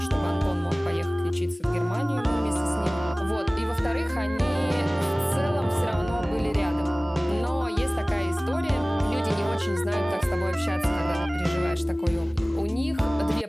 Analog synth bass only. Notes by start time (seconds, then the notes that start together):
0.11 F2
0.41 F2
1.64 A2
2.25 D2
3.48 D2
3.78 D2
4.40 F2
4.70 F2
5.93 A1
6.54 D2
7.77 D2
8.08 E2
8.69 F2
9.00 F2
10.23 E2
10.84 D2
12.07 D2
12.38 D2
12.99 D2
13.29 D2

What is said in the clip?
чтобы Антон мог поехать лечиться в Германию, и мы вместе с ним. Вот. И, во-вторых, они в целом все равно были рядом. Но есть такая история. Люди не очень знают, как с тобой общаться, когда ты переживаешь такой опыт. У них две